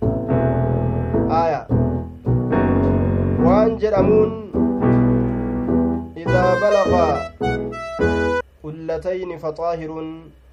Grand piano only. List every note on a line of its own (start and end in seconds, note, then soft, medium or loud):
0.02 0.26 A1 soft
0.02 0.25 A2 soft
0.02 0.25 C3 soft
0.02 0.25 A3 soft
0.02 0.26 B3 soft
0.02 0.26 E4 soft
0.28 1.10 E1 medium
0.28 1.10 E2 medium
0.28 1.09 C3 medium
0.28 1.09 A3 medium
0.28 1.10 B3 medium
0.33 1.11 E4 medium
1.13 1.37 A1 medium
1.13 1.37 A2 medium
1.13 1.37 C3 soft
1.13 1.37 A3 soft
1.13 1.37 B3 soft
1.13 1.37 E4 soft
1.71 1.94 E1 soft
1.71 1.94 E2 medium
1.71 1.94 C3 soft
1.71 1.94 A3 soft
1.71 1.94 B3 soft
1.71 1.94 E4 soft
2.26 2.50 B1 soft
2.26 2.50 B2 soft
2.26 2.49 D#3 soft
2.26 2.50 F#3 soft
2.26 2.50 B3 soft
2.26 2.50 F#4 soft
2.50 3.34 F#1 medium
2.50 3.34 F#2 medium
2.50 3.33 D#3 medium
2.50 3.33 F#3 medium
2.50 3.34 B3 medium
2.50 3.35 F#4 medium
3.38 3.63 B1 medium
3.38 3.63 B2 medium
3.38 3.63 D#3 soft
3.38 3.63 F#3 soft
3.38 3.63 B3 soft
3.38 3.63 F#4 medium
3.96 4.20 F#1 medium
3.96 4.20 F#2 medium
3.96 4.20 D#3 soft
3.96 4.21 F#3 soft
3.96 4.21 B3 soft
3.96 4.21 F#4 soft
4.53 4.78 E2 soft
4.53 4.78 E3 soft
4.53 4.78 G3 soft
4.53 4.78 B3 soft
4.53 4.78 G4 soft
4.80 5.64 B1 medium
4.80 5.64 B2 medium
4.80 5.63 E3 medium
4.80 5.63 G3 medium
4.80 5.64 B3 medium
4.80 5.65 G4 medium
5.68 5.92 E2 soft
5.68 5.93 E3 soft
5.68 5.92 G3 soft
5.68 5.93 B3 soft
5.68 5.93 G4 soft
6.25 6.51 B1 soft
6.25 6.51 B2 soft
6.25 6.51 E3 soft
6.25 6.51 G3 soft
6.25 6.51 B3 soft
6.25 6.51 G4 soft
6.85 7.09 E2 medium
6.85 7.09 E3 medium
6.85 7.09 G#3 soft
6.85 7.09 B3 soft
6.85 7.09 G#4 soft
7.40 7.65 B1 soft
7.40 7.65 B2 soft
7.40 7.65 E3 soft
7.40 7.65 G#3 soft
7.40 7.66 B3 soft
7.40 7.65 G#4 soft
7.99 8.23 E2 medium
7.99 8.23 E3 medium
7.99 8.23 G#3 soft
7.99 8.23 B3 soft
7.99 8.24 G#4 medium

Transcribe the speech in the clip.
aya waan jedhamuun idaa balaga قلتين